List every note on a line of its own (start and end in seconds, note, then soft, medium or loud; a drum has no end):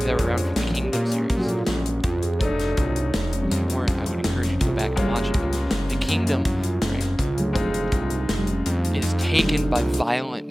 0.00 0.16 A#1 medium
0.00 2.35 F3 medium
0.00 2.36 G#3 medium
0.00 2.37 C4 medium
0.00 2.37 C#4 medium
0.00 0.15 G#4 medium
0.00 closed hi-hat medium
0.19 0.53 F2 medium
0.19 0.36 F4 medium
0.19 kick medium
0.19 closed hi-hat medium
0.37 0.70 C#4 medium
0.37 closed hi-hat medium
0.56 0.90 A#1 medium
0.56 snare medium
0.56 closed hi-hat medium
0.75 0.91 C4 medium
0.75 closed hi-hat medium
0.93 1.27 A#2 medium
0.93 1.10 A#3 medium
0.93 closed hi-hat medium
1.12 1.45 C#4 medium
1.12 closed hi-hat medium
1.30 1.63 A#2 medium
1.30 kick loud
1.30 closed hi-hat medium
1.49 1.65 F4 medium
1.49 closed hi-hat soft
1.67 2.01 A#1 medium
1.67 2.00 C#4 medium
1.67 snare medium
1.67 closed hi-hat medium
1.86 closed hi-hat medium
2.04 2.43 F2 medium
2.04 2.20 F4 medium
2.04 kick loud
2.04 closed hi-hat medium
2.22 2.38 G#4 medium
2.22 closed hi-hat medium
2.39 2.74 F1 medium
2.39 4.94 F#3 medium
2.39 4.94 A3 medium
2.39 4.95 C#4 medium
2.39 4.95 D#4 medium
2.39 2.73 A4 medium
2.39 kick medium
2.39 closed hi-hat medium
2.59 snare soft
2.59 closed hi-hat soft
2.77 3.11 C2 medium
2.77 2.94 F4 medium
2.77 kick medium
2.77 closed hi-hat medium
2.96 3.29 D#4 medium
2.96 closed hi-hat medium
3.14 3.48 F1 medium
3.14 snare loud
3.14 closed hi-hat medium
3.32 3.49 C#4 medium
3.32 closed hi-hat medium
3.50 3.85 F2 medium
3.50 3.67 C4 medium
3.50 closed hi-hat medium
3.69 4.02 C#4 medium
3.69 closed hi-hat medium
3.88 4.21 F2 medium
3.88 kick loud
3.88 snare soft
3.88 closed hi-hat medium
4.05 4.22 F4 medium
4.05 closed hi-hat medium
4.23 4.58 F1 medium
4.23 4.57 C#4 medium
4.23 snare loud
4.23 closed hi-hat medium
4.43 snare soft
4.43 closed hi-hat medium
4.60 4.99 C2 medium
4.60 4.77 F4 medium
4.60 kick medium
4.60 closed hi-hat medium
4.79 4.96 A4 medium
4.79 closed hi-hat medium
4.96 5.32 F#1 loud
4.96 7.51 G#3 medium
4.96 7.51 A#3 medium
4.96 7.52 C#4 medium
4.96 7.52 F4 medium
4.96 5.31 G#4 medium
4.96 kick loud
4.96 closed hi-hat medium
5.16 closed hi-hat medium
5.34 5.68 C#2 medium
5.34 5.51 F4 medium
5.34 kick loud
5.34 closed hi-hat medium
5.53 5.86 C#4 medium
5.53 snare soft
5.53 closed hi-hat medium
5.71 6.05 F#1 medium
5.71 snare loud
5.71 closed hi-hat medium
5.90 6.06 C4 medium
5.90 snare soft
5.90 closed hi-hat medium
6.08 6.42 F#2 medium
6.08 6.25 A#3 medium
6.08 closed hi-hat medium
6.27 6.60 C#4 medium
6.27 closed hi-hat medium
6.45 6.79 F#2 medium
6.45 kick loud
6.45 closed hi-hat medium
6.63 6.80 F4 medium
6.63 closed hi-hat medium
6.81 7.15 F#1 medium
6.81 7.15 C#4 medium
6.81 snare loud
6.81 closed hi-hat medium
7.01 snare soft
7.01 closed hi-hat medium
7.19 7.57 C#2 medium
7.19 7.35 F4 medium
7.19 kick medium
7.19 closed hi-hat medium
7.37 7.54 G#4 medium
7.37 closed hi-hat soft
7.53 7.90 F1 loud
7.53 10.03 G#3 medium
7.53 10.03 C4 medium
7.53 10.03 D#4 medium
7.53 10.03 F4 medium
7.53 7.89 G#4 medium
7.53 kick loud
7.53 closed hi-hat medium
7.74 closed hi-hat medium
7.92 8.26 C2 medium
7.92 8.09 F4 medium
7.92 kick medium
7.92 closed hi-hat medium
8.10 8.43 D#4 medium
8.10 closed hi-hat medium
8.29 8.63 F1 medium
8.29 snare medium
8.29 closed hi-hat medium
8.47 8.64 C#4 medium
8.47 closed hi-hat soft
8.65 9.00 F2 loud
8.65 8.82 C4 medium
8.65 closed hi-hat medium
8.84 9.17 D#4 medium
8.84 closed hi-hat medium
9.02 9.36 F2 loud
9.02 closed hi-hat medium
9.21 9.37 F4 medium
9.21 closed hi-hat medium
9.39 9.73 F1 medium
9.39 9.72 D#4 medium
9.39 snare loud
9.39 closed hi-hat medium
9.57 closed hi-hat medium
9.76 10.03 C2 medium
9.76 9.93 F4 medium
9.76 closed hi-hat medium
9.94 10.03 G#4 medium
9.94 closed hi-hat medium